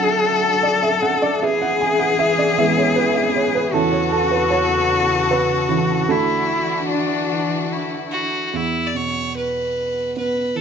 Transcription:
Already playing: upright piano D3 F#3 A3 F#4 E5 F#5 G#5, string section F#3 D4 A4, cello A4
0.63 upright piano D5
0.82 upright piano E5
1.02 upright piano F#5
1.22 upright piano D5
1.42 string section E3 B3 G#4, upright piano G#4 E5, cello G#4
1.62 upright piano F#5
1.81 upright piano G#5
1.99 upright piano F#5
2.19 upright piano E5
2.39 upright piano D5
2.58 upright piano E3 G#3 B3 E5
2.78 upright piano C#5
2.96 upright piano B4
3.15 upright piano E5
3.36 upright piano C#5
3.55 upright piano B4
3.73 string section E2 C#3 A4, upright piano E3 C#4 E4 A4, cello F#4
3.92 upright piano C#5
4.12 upright piano A4
4.31 upright piano B4
4.50 upright piano C#5
5.31 upright piano B4
5.68 upright piano E3 C#4 E4
6.08 upright piano D3 A3 F#4 A4, string section E3 D4 F#4, cello E4
6.87 cello D4
7.72 cello E4
8.12 fiddle F#4
8.47 fiddle F#4
8.53 upright piano E2, fiddle E4
8.87 fiddle D5
8.94 upright piano B2, fiddle C#5
9.37 fiddle B4
10.16 upright piano B3, fiddle B4
10.55 upright piano E3, fiddle A4

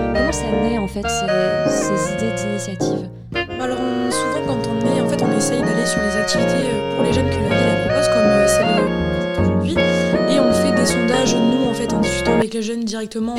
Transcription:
Already playing: upright bass C2, tenor saxophone A#2, grand piano A#3 D#4 A4 D5 F5, soprano saxophone G4
0.13 tenor saxophone G3, soprano saxophone D#5
0.28 tenor saxophone D3, soprano saxophone A#4
0.52 grand piano A#3 D#4 A4 D5 F5
1.03 upright bass D#2, tenor saxophone A#3, soprano saxophone F5
1.28 tenor saxophone F#3, soprano saxophone D#5
1.65 grand piano D#3 G#3 C#4 F#4 C5
1.80 tenor saxophone D#3, soprano saxophone C5
2.04 tenor saxophone F3, soprano saxophone C#5
2.18 upright bass A#1
2.80 grand piano D#3 G#3 C#4 F#4 C5
3.32 upright bass F#1, tenor saxophone A#2, soprano saxophone F4
3.48 tenor saxophone G#2, soprano saxophone F4
3.58 tenor saxophone A#2, soprano saxophone F#4
4.10 tenor saxophone D#3, soprano saxophone C5
4.34 tenor saxophone C#3, soprano saxophone A#4
4.46 upright bass A#1
4.84 grand piano F3 A#3 D#4 G#4 C#5
5.21 grand piano D#3 G#3 C#4 C#5 F#5, tenor saxophone F3, soprano saxophone C#5
5.59 upright bass D#2, grand piano F3 A#3 D#4 G#4 C#5, tenor saxophone F#3, soprano saxophone D#5
5.84 muted upright bass stroke
5.97 upright bass C#2
6.21 muted upright bass stroke
6.35 upright bass A#1, grand piano F3 A#3 D#4 G#4 C#5, tenor saxophone F3, soprano saxophone C#5
6.59 tenor saxophone C#3, soprano saxophone A#4, muted upright bass stroke
6.72 upright bass F#1
6.98 grand piano F3 A#3 D#4 G#4 C#5
7.10 upright bass F1
7.48 upright bass G#1, grand piano F3 A#3 D#4 G#4 C5, tenor saxophone F3, soprano saxophone C#5
7.86 upright bass A#1, tenor saxophone F#3, soprano saxophone D#5
8.23 upright bass C2, grand piano G#3 C#4 F#4 C5 F5
8.61 upright bass C#2, grand piano F3 A#3 D#4 G#4 C#5, tenor saxophone G#3, soprano saxophone F5
8.78 tenor saxophone D#3, soprano saxophone C5
8.87 tenor saxophone F3, soprano saxophone C#5
8.99 upright bass D#2
9.23 muted upright bass stroke
9.37 upright bass F#2, grand piano F3 A#3 D#4 G#4 C#5
9.75 upright bass F2, grand piano F3 A#3 D#4 G#4 C#5, tenor saxophone F3, soprano saxophone C#5
10.13 upright bass D#2, grand piano F#3 B3 E4 A4 D5, tenor saxophone F#3, soprano saxophone D#5
10.37 grand piano A#3 D#4 F4 G#4 C#5
10.50 upright bass F#2
10.75 grand piano F3 A#3 D#4 G#4 C#5
10.88 upright bass F2, tenor saxophone F3, soprano saxophone C#5
11.12 tenor saxophone C#3, soprano saxophone A#4
11.26 upright bass D#2, grand piano F#3 C4 F4 A#4 D#5
11.50 muted upright bass stroke
11.64 upright bass C#2
11.88 grand piano F3 A#3 D#4 G#4 A#4
12.01 upright bass C2, tenor saxophone F3, soprano saxophone C#5
12.26 grand piano F3 A#3 D#4 G#4 A#4
12.38 tenor saxophone F#3, grand piano A#3

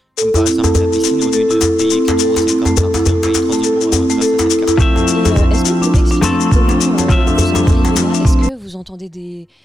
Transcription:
0.17 marimba A4, shaker
0.34 marimba E4, djembe tone, shaker
0.47 marimba C4, shaker
0.64 marimba A3, djembe tone, shaker
0.75 marimba A4, djembe bass, shaker
0.92 marimba E4, shaker
1.04 marimba C4, shaker
1.21 marimba A3, shaker
1.33 marimba A4, shaker
1.50 marimba E4, shaker
1.61 marimba A4, djembe slap, djembe tone, shaker
1.79 marimba E4, shaker
1.90 marimba C4, shaker
2.08 marimba A3, djembe slap, shaker
2.19 marimba A4, shaker
2.36 marimba E4, djembe slap, shaker
2.48 marimba C4, shaker
2.65 marimba A3, djembe tone, shaker
2.77 marimba A4, djembe bass, shaker
2.94 marimba E4, djembe slap, djembe tone, shaker
3.06 marimba A4, djembe bass, shaker
3.23 marimba E4, djembe slap, shaker
3.35 marimba C4, djembe slap, shaker
3.52 marimba A3, shaker
3.64 marimba A4, shaker
3.81 marimba E4, shaker
3.92 marimba C4, djembe tone, shaker
4.10 marimba A3, shaker
4.21 marimba A4, shaker
4.39 marimba E4, djembe slap, shaker
4.50 marimba A4, shaker
4.67 marimba E4, djembe slap, shaker
4.77 clean electric guitar F3 A3 C4, marimba C4, kick, shaker
4.82 clean electric guitar E5
4.96 marimba A3, djembe tone, shaker
5.07 marimba F4, shaker
5.25 marimba D4, djembe tone, shaker
5.36 marimba C4, kick, djembe bass, shaker
5.53 marimba A3, shaker
5.65 marimba F4, shaker
5.82 marimba D4, shaker
5.93 marimba F4, kick, shaker
6.11 marimba D4, shaker
6.21 clean electric guitar F3 A3 C4 A4, marimba C4, djembe slap, djembe tone, shaker
6.40 marimba A3, shaker
6.51 marimba F4, kick, shaker
6.69 marimba D4, djembe slap, shaker
6.80 marimba C4, shaker
6.98 marimba A3, djembe slap, shaker
7.08 clean electric guitar F3 A3 C4 E5, marimba F4, kick, shaker
7.27 marimba D4, djembe tone, shaker
7.38 marimba F4, djembe bass, shaker
7.55 marimba D4, djembe slap, djembe tone, shaker
7.67 marimba C4, kick, djembe bass, shaker
7.84 marimba A3, djembe slap, shaker
7.96 marimba F4, djembe slap, shaker
8.14 marimba D4, shaker
8.25 marimba C4, kick, shaker
8.42 marimba A3, shaker

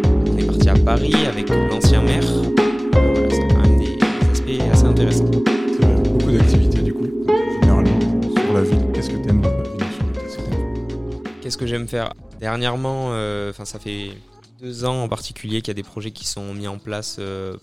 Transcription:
Already playing: vibraphone G#3 C#4 D#4 F#4 G#4
0.03 analog synth bass A1, kick, closed hi-hat
0.26 closed hi-hat
0.41 closed hi-hat
0.60 kick, closed hi-hat
0.75 kick, closed hi-hat
0.97 closed hi-hat
1.12 snare, closed hi-hat, tambourine
1.32 closed hi-hat
1.47 analog synth bass B1, closed hi-hat
1.51 nylon-string guitar A#4
1.71 closed hi-hat
1.81 analog synth bass A#1, vibraphone A#3 C4 C#4, kick, closed hi-hat
1.87 vibraphone F4 G#4
2.07 snare, closed hi-hat
2.22 closed hi-hat
2.44 closed hi-hat
2.57 nylon-string guitar G#4, snare, closed hi-hat, tambourine
2.79 closed hi-hat
2.93 analog synth bass C#2, nylon-string guitar C5, kick, closed hi-hat
3.16 closed hi-hat
3.30 nylon-string guitar A#4, closed hi-hat
3.50 kick, closed hi-hat
3.64 kick, closed hi-hat
3.86 closed hi-hat
4.00 snare, closed hi-hat, tambourine
4.21 kick, closed hi-hat
4.35 closed hi-hat
4.60 analog synth bass A1, closed hi-hat
4.71 analog synth bass A#1, vibraphone A#3 C4, kick, closed hi-hat
4.75 vibraphone C#4 F4
4.79 vibraphone G4
4.85 vibraphone G#4
4.96 closed hi-hat
5.11 closed hi-hat
5.33 closed hi-hat
5.46 snare, closed hi-hat, tambourine
5.68 closed hi-hat
5.82 analog synth bass G#1, kick, closed hi-hat
6.05 closed hi-hat
6.20 closed hi-hat
6.39 kick, snare, closed hi-hat
6.54 kick, closed hi-hat
6.75 closed hi-hat
7.28 nylon-string guitar A#4
7.60 analog synth bass A#1, vibraphone G#3 A#3, kick, closed hi-hat
7.65 vibraphone C#4 F4 G#4
7.86 snare, closed hi-hat
8.01 closed hi-hat
8.05 nylon-string guitar G#4
8.22 closed hi-hat
8.36 nylon-string guitar G#4, snare, closed hi-hat
8.58 closed hi-hat
8.72 analog synth bass C2, kick, closed hi-hat
8.94 nylon-string guitar A#4, closed hi-hat
9.09 closed hi-hat
9.29 kick, closed hi-hat
9.43 nylon-string guitar C#5, kick, closed hi-hat
9.65 closed hi-hat
9.79 snare, closed hi-hat
10.00 kick, closed hi-hat
10.14 nylon-string guitar C5, closed hi-hat
10.38 analog synth bass A1, closed hi-hat
10.50 analog synth bass A#1, vibraphone A#3 C#4, nylon-string guitar A#4, kick, closed hi-hat
10.54 vibraphone D4 F#4 G#4
10.75 closed hi-hat
10.90 closed hi-hat
11.12 closed hi-hat
11.25 snare, closed hi-hat
11.47 closed hi-hat
11.61 analog synth bass G#1, kick, closed hi-hat
11.84 closed hi-hat
11.98 closed hi-hat
12.18 kick, closed hi-hat
12.33 kick, closed hi-hat
12.54 closed hi-hat
12.69 snare, closed hi-hat
12.90 closed hi-hat
13.04 analog synth bass A#1, closed hi-hat
13.28 closed hi-hat

